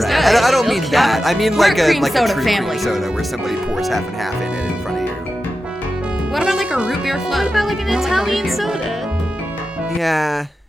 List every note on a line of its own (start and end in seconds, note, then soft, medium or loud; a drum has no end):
0.00 0.19 B2 medium
0.00 0.18 E3 medium
0.00 0.19 G#3 medium
0.00 0.32 G#3 medium
0.00 0.20 C#4 medium
0.00 0.20 E4 medium
0.00 0.32 G#4 medium
0.00 0.36 G#4 medium
0.00 0.32 B4 medium
0.00 high conga soft
0.10 0.28 B1 medium
0.19 0.38 E3 soft
0.19 0.38 G#3 soft
0.19 0.38 C#4 medium
0.19 0.37 E4 soft
0.19 high bongo soft
0.19 high conga medium
0.29 1.00 E2 medium
0.38 0.69 E3 medium
0.38 0.56 E3 medium
0.38 0.57 G#3 medium
0.38 0.57 C#4 soft
0.38 0.56 E4 medium
0.38 0.69 E4 medium
0.38 0.74 C#5 loud
0.38 0.70 E5 medium
0.38 high conga soft
0.38 claves medium
0.57 muted nylon-string guitar stroke medium
0.57 high bongo medium
0.57 high conga soft
0.75 1.07 E3 medium
0.75 0.93 E3 soft
0.75 0.94 G#3 medium
0.75 0.94 C#4 medium
0.75 0.94 E4 medium
0.75 1.07 E4 medium
0.75 0.85 B4 medium
0.75 1.07 E5 medium
0.75 high conga soft
0.94 1.31 E3 soft
0.94 1.32 G#3 soft
0.94 1.32 C#4 soft
0.94 1.32 E4 soft
0.94 1.12 C#5 medium
0.94 high bongo medium
0.94 low bongo medium
0.94 high conga medium
0.94 claves medium
1.13 1.29 E3 medium
1.13 1.29 E4 medium
1.13 1.48 B4 loud
1.13 1.29 E5 medium
1.13 high conga medium
1.31 1.59 C#2 medium
1.31 1.69 C#3 medium
1.31 1.47 E3 medium
1.31 1.68 E3 medium
1.31 1.69 G#3 medium
1.31 1.69 B3 medium
1.31 1.48 E4 medium
1.31 1.70 E4 medium
1.31 1.48 E5 medium
1.31 high bongo medium
1.31 high conga soft
1.50 1.82 G#3 medium
1.50 1.86 G#4 medium
1.50 1.82 G#4 medium
1.50 1.82 B4 medium
1.50 high bongo soft
1.50 high conga soft
1.60 1.78 G#1 medium
1.69 1.87 E3 soft
1.69 1.88 G#3 medium
1.69 1.87 B3 soft
1.69 1.87 E4 medium
1.69 high bongo medium
1.69 high conga loud
1.69 claves medium
1.78 2.50 C#2 medium
1.88 2.04 E3 medium
1.88 2.06 E3 medium
1.88 2.06 G#3 medium
1.88 2.06 B3 medium
1.88 2.59 E4 medium
1.88 2.06 E4 medium
1.88 2.04 E4 medium
1.88 2.04 E5 medium
1.88 high conga soft
2.06 2.22 G#3 medium
2.06 2.23 G#4 medium
2.06 2.23 B4 medium
2.06 muted nylon-string guitar stroke medium
2.06 high bongo medium
2.06 high conga soft
2.25 2.42 E3 medium
2.25 2.56 G#3 medium
2.25 2.43 G#3 medium
2.25 2.44 B3 medium
2.25 2.44 E4 medium
2.25 2.56 G#4 medium
2.25 2.57 B4 medium
2.25 high bongo soft
2.25 high conga soft
2.25 claves medium
2.43 2.81 E3 soft
2.43 2.81 G#3 soft
2.43 2.82 B3 soft
2.43 2.82 E4 medium
2.43 high bongo medium
2.43 low bongo medium
2.43 high conga medium
2.63 2.94 F#3 medium
2.63 2.99 E4 loud
2.63 2.94 F#4 medium
2.63 2.94 F#5 medium
2.63 high bongo soft
2.81 3.09 F#2 loud
2.81 3.18 F#3 medium
2.81 3.19 G#3 medium
2.81 3.20 C#4 medium
2.81 3.20 F#4 medium
2.81 high bongo medium
2.81 high conga soft
2.81 claves medium
3.00 3.32 C#4 medium
3.00 3.36 F#4 medium
3.00 3.32 C#5 medium
3.00 high conga soft
3.10 3.28 C#2 medium
3.19 3.38 F#3 soft
3.19 3.38 G#3 soft
3.19 3.38 C#4 soft
3.19 3.36 F#4 soft
3.19 high bongo medium
3.19 high conga medium
3.28 4.00 F#2 medium
3.37 3.69 F#3 medium
3.37 3.56 G#3 medium
3.37 3.57 C#4 medium
3.37 3.56 F#4 medium
3.37 3.70 F#4 medium
3.37 3.77 G#4 medium
3.37 3.70 F#5 medium
3.37 high conga soft
3.37 claves medium
3.57 muted nylon-string guitar stroke medium
3.57 high bongo medium
3.57 high conga soft
3.75 4.07 F#3 medium
3.75 3.94 G#3 soft
3.75 3.94 C#4 medium
3.75 3.94 F#4 medium
3.75 4.07 F#4 medium
3.75 3.95 C#5 medium
3.75 4.07 F#5 medium
3.75 high conga soft
3.94 4.31 F#3 soft
3.94 4.32 G#3 soft
3.94 4.32 C#4 soft
3.94 4.33 F#4 soft
3.94 4.12 B4 medium
3.94 high bongo medium
3.94 low bongo medium
3.94 high conga medium
3.94 claves medium
4.13 4.29 F#3 medium
4.13 4.29 F#4 medium
4.13 5.22 B4 loud
4.13 4.29 F#5 medium
4.32 4.59 B1 medium
4.32 4.69 B2 medium
4.32 4.48 F#3 medium
4.32 4.68 F#3 medium
4.32 4.69 B3 medium
4.32 4.69 D#4 medium
4.32 4.48 F#4 medium
4.32 4.70 F#4 medium
4.32 4.48 F#5 medium
4.32 high bongo medium
4.32 high conga soft
4.51 4.82 B3 medium
4.51 4.82 B4 medium
4.51 4.82 D#5 medium
4.51 high bongo soft
4.51 high conga soft
4.60 4.78 F#2 loud
4.69 4.88 F#3 soft
4.69 4.88 B3 soft
4.69 4.88 D#4 soft
4.69 4.87 F#4 soft
4.69 high bongo medium
4.69 high conga medium
4.69 claves medium
4.79 5.23 B1 medium
4.88 5.04 F#3 medium
4.88 5.06 F#3 medium
4.88 5.06 B3 medium
4.88 5.07 D#4 medium
4.88 5.06 F#4 medium
4.88 5.04 F#4 medium
4.88 5.04 F#5 medium
4.88 high conga soft
5.07 5.23 B3 medium
5.07 5.23 B4 medium
5.07 5.23 D#5 medium
5.07 muted nylon-string guitar stroke medium
5.07 high bongo medium
5.07 high conga soft
5.25 5.43 A1 medium
5.25 5.43 F#3 soft
5.25 5.57 B3 medium
5.25 5.44 B3 medium
5.25 5.44 D#4 medium
5.25 5.44 F#4 medium
5.25 5.57 B4 medium
5.25 5.57 D#5 medium
5.25 high bongo soft
5.25 high conga soft
5.25 claves medium
5.44 5.62 G#1 medium
5.44 5.81 F#3 soft
5.44 5.82 B3 soft
5.44 5.82 D#4 soft
5.44 5.82 F#4 medium
5.44 high bongo medium
5.44 low bongo medium
5.44 high conga medium
5.63 5.80 F#1 medium
5.63 5.94 F#3 medium
5.63 5.84 E4 medium
5.63 5.95 F#4 medium
5.63 5.95 F#5 medium
5.63 high bongo soft
5.81 6.09 F#1 medium
5.81 6.19 C#3 medium
5.81 6.18 F#3 medium
5.81 6.19 A3 medium
5.81 6.20 C#4 medium
5.81 6.01 F#4 medium
5.81 6.20 F#4 medium
5.81 high bongo medium
5.81 high conga soft
5.81 claves medium
6.00 6.32 A3 medium
6.00 6.32 F#4 medium
6.00 6.36 G#4 medium
6.00 6.32 C#5 medium
6.00 high conga soft
6.10 6.28 C#2 medium
6.19 6.38 A3 soft
6.19 6.38 C#4 soft
6.19 6.37 F#4 soft
6.19 high bongo medium
6.19 high conga medium
6.29 7.00 F#1 medium
6.38 6.69 F#3 medium
6.38 6.56 F#3 medium
6.38 6.56 A3 medium
6.38 6.56 C#4 medium
6.38 6.56 F#4 medium
6.38 6.69 F#4 medium
6.38 6.74 C#5 loud
6.38 6.69 F#5 medium
6.38 high conga soft
6.38 claves medium
6.57 muted nylon-string guitar stroke soft
6.57 high bongo medium
6.57 high conga soft
6.75 7.07 F#3 medium
6.75 6.93 F#3 medium
6.75 6.94 A3 medium
6.75 6.95 C#4 medium
6.75 6.94 F#4 medium
6.75 7.07 F#4 medium
6.75 6.97 B4 medium
6.75 7.07 F#5 medium
6.75 high conga soft
6.94 7.31 F#3 soft
6.94 7.32 A3 soft
6.94 7.32 C#4 soft
6.94 7.32 F#4 soft
6.94 7.16 C#5 medium
6.94 high bongo medium
6.94 low bongo medium
6.94 high conga medium
6.94 claves medium
7.13 7.29 F#3 medium
7.13 7.29 F#4 medium
7.13 7.54 B4 loud
7.13 7.29 F#5 medium
7.13 high conga medium
7.32 7.59 D2 medium
7.32 7.68 D3 medium
7.32 7.47 F#3 medium
7.32 7.69 A3 medium
7.32 7.70 D4 medium
7.32 7.47 F#4 medium
7.32 7.70 F#4 medium
7.32 7.48 F#5 medium
7.32 high bongo medium
7.32 high conga soft
7.51 7.82 A3 medium
7.51 7.82 A4 medium
7.51 7.89 A4 medium
7.51 7.82 D5 medium
7.51 high bongo soft
7.51 high conga soft
7.60 7.78 A1 loud
7.69 7.88 D3 soft
7.69 7.88 A3 medium
7.69 7.89 D4 medium
7.69 7.88 F#4 medium
7.69 high bongo medium
7.69 high conga medium
7.69 claves medium
7.79 8.50 D2 medium
7.88 8.04 F#3 medium
7.88 8.07 A3 medium
7.88 8.07 D4 medium
7.88 8.04 F#4 medium
7.88 8.07 F#4 medium
7.88 8.61 F#4 medium
7.88 8.04 F#5 medium
7.88 high conga soft
8.07 8.23 A3 medium
8.07 8.23 A4 medium
8.07 8.23 D5 medium
8.07 muted nylon-string guitar stroke medium
8.07 high bongo medium
8.07 high conga soft
8.25 8.57 A3 medium
8.25 8.45 A3 soft
8.25 8.45 D4 medium
8.25 8.44 F#4 medium
8.25 8.57 A4 medium
8.25 8.57 D5 medium
8.25 high bongo soft
8.25 high conga soft
8.25 claves medium
8.44 8.82 D3 soft
8.44 8.82 A3 medium
8.44 8.83 D4 medium
8.44 8.83 F#4 soft
8.44 high bongo medium
8.44 low bongo medium
8.44 high conga medium
8.64 8.95 E3 medium
8.64 8.95 E4 medium
8.64 8.82 E4 loud
8.64 8.95 E5 medium
8.64 high bongo soft
8.82 9.09 A1 medium
8.82 9.19 E3 medium
8.82 9.19 A3 medium
8.82 9.20 C#4 medium
8.82 9.20 E4 medium
8.82 9.04 F#4 medium
8.82 high bongo medium
8.82 high conga soft
8.82 claves medium
9.01 9.32 A3 medium
9.01 9.32 E4 medium
9.01 9.42 G#4 medium
9.01 9.32 C#5 medium
9.01 high conga soft
9.11 9.29 E2 medium
9.20 9.38 E3 soft
9.20 9.39 A3 soft
9.20 9.39 C#4 soft
9.20 9.38 E4 soft
9.20 high bongo medium
9.20 high conga medium
9.29 9.97 A1 medium
9.38 9.70 E3 medium
9.38 9.57 A3 medium
9.38 9.57 C#4 medium
9.38 9.70 E4 medium
9.38 9.57 E4 medium
9.38 9.80 C#5 medium
9.38 9.70 E5 medium
9.38 high conga soft
9.38 claves medium
9.57 muted nylon-string guitar stroke medium
9.57 high bongo medium
9.57 high conga soft
9.76 9.97 E3 medium
9.76 9.94 A3 medium
9.76 9.95 C#4 medium
9.76 9.95 E4 medium
9.76 9.97 E4 medium
9.76 9.97 B4 medium
9.76 9.97 E5 medium
9.76 high conga soft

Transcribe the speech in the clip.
right. I, don't- I don't mean Milk that. I mean We're like a cream like a true family. cream soda where somebody pours half and half in it in front of you. What about like a root beer float? Well, what about like an You don't like a root Italian float? soda? Yeah.